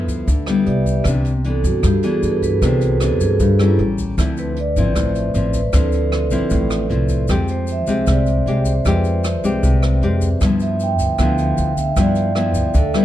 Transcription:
Already playing: G2 F3 B3 E4 A4 B4 E5
0.08 D2, kick, closed hi-hat, shaker
0.27 D2 D3, kick, closed hi-hat, shaker
0.47 G3 B3 E4, cross-stick, closed hi-hat, shaker
0.64 C2 G4 B4 D5 E5, closed hi-hat
0.86 kick, closed hi-hat, shaker
1.04 C2 C3 E3 B3 D4, kick, cross-stick, closed hi-hat, shaker
1.25 closed hi-hat, shaker
1.44 E3 B3 D4, closed hi-hat
1.48 A4
1.64 G2 F#4, kick, closed hi-hat, shaker
1.83 G2 G4, kick, cross-stick, closed hi-hat, shaker
2.03 E3 B3 D4 G#4, closed hi-hat, shaker
2.23 G2 A4, closed hi-hat, shaker
2.42 B4, kick, closed hi-hat, shaker
2.62 C2 C3 E3 B3 D4 C5, kick, cross-stick, closed hi-hat, shaker
2.81 B4, closed hi-hat, shaker
3.00 E3 B3 D4 A4, cross-stick, closed hi-hat, shaker
3.20 G2 G#4, kick, closed hi-hat, shaker
3.40 G2 G4, kick, closed hi-hat, shaker
3.59 G3 A#3 C#4 E4, cross-stick, closed hi-hat, shaker
3.79 A1, closed hi-hat
3.98 kick, closed hi-hat, shaker
4.18 D2 D3 F3 C4 E4, kick, cross-stick, closed hi-hat, shaker
4.37 B4, closed hi-hat, shaker
4.56 D5, closed hi-hat
4.76 A1 F3 C4 E4, kick, closed hi-hat, shaker
4.95 A1 A2, kick, cross-stick, closed hi-hat, shaker
5.00 C5
5.15 closed hi-hat, shaker
5.34 A1 F3 C4 E4, closed hi-hat, shaker
5.53 B4, kick, closed hi-hat, shaker
5.73 D2 D3 F3 C4 E4, kick, cross-stick, closed hi-hat, shaker
5.78 A4
5.92 closed hi-hat, shaker
6.12 cross-stick, closed hi-hat
6.31 A1 F3 C4 E4, kick, closed hi-hat, shaker
6.50 A1 A2, kick, closed hi-hat, shaker
6.70 cross-stick, closed hi-hat, shaker
6.89 C2 F3 C4 E4, closed hi-hat
7.09 kick, closed hi-hat, shaker
7.28 F2 F3 G#3 C4 G4, kick, cross-stick, closed hi-hat, shaker
7.48 C5, closed hi-hat, shaker
7.67 closed hi-hat, shaker
7.72 E5
7.87 C2 G#3 C4 G4, kick, closed hi-hat, shaker
8.07 C2 C3, kick, cross-stick, closed hi-hat, shaker
8.11 D5
8.26 closed hi-hat, shaker
8.46 C2 G#3 C4 G4, closed hi-hat
8.65 C5, kick, closed hi-hat, shaker
8.85 F2 F3 G#3 C4 G4 B4, kick, cross-stick, closed hi-hat, shaker
9.04 closed hi-hat, shaker
9.24 cross-stick, closed hi-hat, shaker
9.44 C2 G#3 C4 G4, kick, closed hi-hat, shaker
9.63 C2 C3, kick, closed hi-hat, shaker
9.83 cross-stick, closed hi-hat, shaker
10.02 F2 G#3 C4 G4, closed hi-hat
10.21 kick, closed hi-hat, shaker
10.41 G2 F3 B3 E4, kick, cross-stick, closed hi-hat, shaker
10.60 E5, closed hi-hat, shaker
10.80 G5, closed hi-hat, shaker
10.99 D2, kick, closed hi-hat, shaker
11.18 D2 D3 F3 B3 E4, kick, cross-stick, closed hi-hat, shaker
11.23 F5
11.38 closed hi-hat, shaker
11.58 D2, closed hi-hat, shaker
11.77 E5, kick, closed hi-hat, shaker
11.96 G2 F3 B3 E4, kick, cross-stick, closed hi-hat, shaker
12.00 D5
12.15 closed hi-hat, shaker
12.35 F3 B3 E4, cross-stick, closed hi-hat
12.54 D2, kick, closed hi-hat, shaker
12.74 D2 D3 A4, kick, closed hi-hat, shaker
12.94 G3 B3 E4 B4, cross-stick, closed hi-hat, shaker

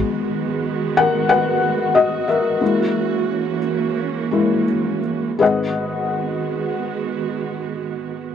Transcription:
Already playing: D#3 G#3 B3 F#4
0.97 A#4 F#5
1.29 B4 F#5
1.95 F#4 D#5
2.28 A#4 E5
2.60 E3 G#3 A#3 C#4 E4
4.31 G#3 A#3 E4
5.39 G#1 D#3 G#3 B3 F#4 G#4 B4 D#5 F#5

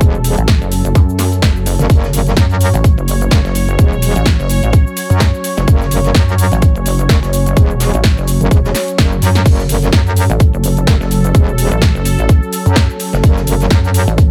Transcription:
Already playing: F#3 C#4 A4
0.01 E1, kick, closed hi-hat, shaker
0.15 shaker
0.24 closed hi-hat, open hi-hat, shaker
0.38 A1, closed hi-hat, shaker
0.48 kick, snare, closed hi-hat, shaker
0.61 F#1, shaker
0.72 closed hi-hat, open hi-hat, shaker
0.85 F#1, closed hi-hat, shaker
0.95 F#2, kick, closed hi-hat, shaker
1.09 shaker
1.18 snare, closed hi-hat, open hi-hat, shaker
1.32 closed hi-hat, shaker
1.42 F#1, kick, snare, closed hi-hat, shaker
1.56 shaker
1.66 closed hi-hat, open hi-hat, shaker
1.79 F#1, snare, closed hi-hat, shaker
1.90 F#1 C#5, kick, closed hi-hat, shaker
2.04 snare, shaker
2.13 F#1, closed hi-hat, open hi-hat, shaker
2.27 snare, closed hi-hat, shaker
2.36 F#2, kick, snare, closed hi-hat, shaker
2.49 closed hi-hat, shaker
2.60 closed hi-hat, open hi-hat, shaker
2.74 A1, closed hi-hat, shaker
2.84 kick, closed hi-hat, shaker
2.97 F#1, shaker
3.08 closed hi-hat, open hi-hat, shaker
3.21 closed hi-hat, shaker
3.31 F#1, kick, snare, closed hi-hat, shaker
3.45 F#1, snare, shaker
3.55 closed hi-hat, open hi-hat, shaker
3.68 closed hi-hat, shaker
3.79 E1, kick, closed hi-hat, shaker
3.93 shaker
4.02 closed hi-hat, open hi-hat, shaker
4.16 A1, closed hi-hat, shaker
4.26 kick, snare, closed hi-hat, shaker
4.39 F#1, shaker
4.50 closed hi-hat, open hi-hat, shaker
4.63 A1, closed hi-hat, shaker
4.73 kick, closed hi-hat, shaker
4.87 shaker
4.97 closed hi-hat, open hi-hat, shaker
5.10 F#2, closed hi-hat, shaker
5.20 kick, snare, closed hi-hat, shaker
5.34 shaker
5.44 closed hi-hat, open hi-hat, shaker
5.57 F#1, snare, closed hi-hat, shaker
5.68 F#1, kick, closed hi-hat, shaker
5.81 snare, shaker
5.91 F#1, closed hi-hat, open hi-hat, shaker
6.04 snare, closed hi-hat, shaker
6.15 F#2, kick, snare, closed hi-hat, shaker
6.29 closed hi-hat, shaker
6.38 closed hi-hat, open hi-hat, shaker
6.52 A1, closed hi-hat, shaker
6.62 kick, closed hi-hat, shaker
6.75 F#1, shaker
6.86 closed hi-hat, open hi-hat, shaker
6.99 closed hi-hat, shaker
7.09 F#1, kick, snare, closed hi-hat, shaker
7.23 F#1, snare, shaker
7.33 closed hi-hat, open hi-hat, shaker
7.46 closed hi-hat, shaker
7.57 E1, kick, closed hi-hat, shaker
7.70 shaker
7.80 snare, closed hi-hat, open hi-hat, shaker
7.94 A1, closed hi-hat, shaker
8.04 kick, snare, closed hi-hat, shaker
8.17 F#1, shaker
8.27 closed hi-hat, open hi-hat, shaker
8.41 F#1, closed hi-hat, shaker
8.51 E1, kick, closed hi-hat, shaker
8.64 snare, shaker
8.75 snare, closed hi-hat, open hi-hat, shaker
8.88 closed hi-hat, shaker
8.98 F#1, kick, snare, closed hi-hat, shaker
9.12 shaker
9.22 F#2, snare, closed hi-hat, open hi-hat, shaker
9.35 snare, closed hi-hat, shaker
9.45 F#1 A4, kick, closed hi-hat, crash, shaker
9.59 snare, shaker
9.69 F#1, closed hi-hat, open hi-hat, shaker
9.82 snare, closed hi-hat, shaker
9.93 F#2, kick, snare, closed hi-hat, shaker
10.07 closed hi-hat, shaker
10.16 closed hi-hat, open hi-hat, shaker
10.30 A1, closed hi-hat, shaker
10.40 kick, closed hi-hat, shaker
10.53 F#1, shaker
10.64 closed hi-hat, open hi-hat, shaker
10.77 closed hi-hat, shaker
10.87 F#1, kick, snare, closed hi-hat, shaker
11.01 F#1, snare, shaker
11.11 closed hi-hat, open hi-hat, shaker
11.24 closed hi-hat, shaker
11.35 E1, kick, closed hi-hat, shaker
11.49 shaker
11.58 closed hi-hat, open hi-hat, shaker
11.71 A1, closed hi-hat, shaker
11.82 kick, snare, closed hi-hat, shaker
11.95 F#1, shaker
12.05 closed hi-hat, open hi-hat, shaker
12.19 A1, closed hi-hat, shaker
12.29 kick, closed hi-hat, shaker
12.43 shaker
12.53 closed hi-hat, open hi-hat, shaker
12.66 F#2, closed hi-hat, shaker
12.76 kick, snare, closed hi-hat, shaker
12.90 shaker
12.99 closed hi-hat, open hi-hat, shaker
13.13 F#1, snare, closed hi-hat, shaker
13.23 F#1, kick, closed hi-hat, shaker
13.37 snare, shaker
13.47 F#1, closed hi-hat, open hi-hat, shaker
13.60 snare, closed hi-hat, shaker
13.70 F#2, kick, snare, closed hi-hat, shaker
13.84 closed hi-hat, shaker
13.94 closed hi-hat, open hi-hat, shaker
14.08 A1, closed hi-hat, shaker
14.18 kick, closed hi-hat, shaker

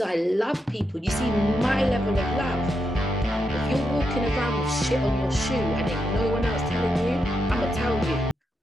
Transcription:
0.54 snare
0.68 high tom
0.81 mid tom
1.07 D1 D2 F#4 A4, kick, crash
1.11 D5
1.61 G1 G2, snare, crash
1.88 kick
2.15 D1 D2, kick, crash
2.41 F1 F2
2.69 snare, crash
2.95 G1 G2, kick
3.22 A1 A2, kick, crash
3.48 D1 D2
3.74 snare, crash
4.00 G1 G2, kick
4.26 D2 D3, kick, crash
4.57 F#5
4.81 C2 C3 A5, snare, crash
5.08 kick
5.31 D1 F#4 A4 D5, kick, crash
5.36 D2
5.87 G1, snare, crash
5.91 G2
6.16 kick
6.43 D1 D2, kick, crash
6.68 F1 F2
6.96 snare, crash
7.23 G1 G2, kick
7.49 F1 F2, kick, crash
7.75 D1 D2
8.02 C2 C3, snare, crash

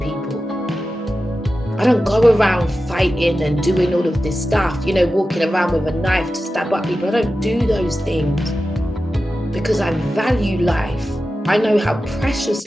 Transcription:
Already playing: G#3 B3 C#4 E4 G#4 B4 C#5
0.31 closed hi-hat
0.49 G#3 B3 C#4 E4 G#4 C#5
0.69 snare, closed hi-hat
1.07 A1, muted clean electric guitar stroke, closed hi-hat
1.45 A1 C#4 G#4 B4, kick, closed hi-hat
1.66 A2
1.84 E5, closed hi-hat
2.04 A1
2.23 F#5, snare, closed hi-hat
2.42 muted clean electric guitar stroke
2.60 C2 B3 D4 E4 B4 D5 G5, kick, closed hi-hat
2.99 C2 G3 B3 D4 E4, kick, closed hi-hat
3.38 closed hi-hat
3.58 G3 B3 D4 E4 B4
3.77 snare, closed hi-hat
4.15 C2, muted clean electric guitar stroke, kick, closed hi-hat
4.53 D4 E4 B4, kick, closed hi-hat
4.73 C2
4.92 G1, closed hi-hat
5.30 snare, closed hi-hat
5.50 muted clean electric guitar stroke
5.69 G1, closed hi-hat
5.88 G1, muted clean electric guitar stroke
6.06 G3 B3 D4 E4 B4, kick, closed hi-hat
6.45 closed hi-hat
6.65 G3 B3 D4 E4 B4
6.84 snare, closed hi-hat
7.22 C2, muted clean electric guitar stroke, closed hi-hat
7.60 C2 D4 E4 B4, kick, closed hi-hat
7.81 G1
8.00 closed hi-hat
8.19 C2, snare
8.38 snare, closed hi-hat
8.57 E2, muted clean electric guitar stroke
8.76 E2, kick, closed hi-hat
8.96 E2, muted clean electric guitar stroke
9.14 A1 G#3 B3 C#4 E4 G#4 B4 C#5, kick, closed hi-hat
9.53 closed hi-hat
9.72 G#3 B3 C#4 E4 G#4 B4
9.92 snare, closed hi-hat
10.30 A1, muted clean electric guitar stroke, kick, closed hi-hat
10.68 C#4 G#4 B4, kick, closed hi-hat
10.89 A1
11.07 E1, closed hi-hat
11.45 snare, closed hi-hat
11.65 muted clean electric guitar stroke
11.84 A2, closed hi-hat
12.03 E1, muted clean electric guitar stroke
12.22 G#3 B3 C#4 E4 G#4 C#5, kick, closed hi-hat

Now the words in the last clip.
people. I don't go around fighting and doing all of this stuff, you know, walking around with a knife to stab up people. I don't do those things because I value life. I know how precious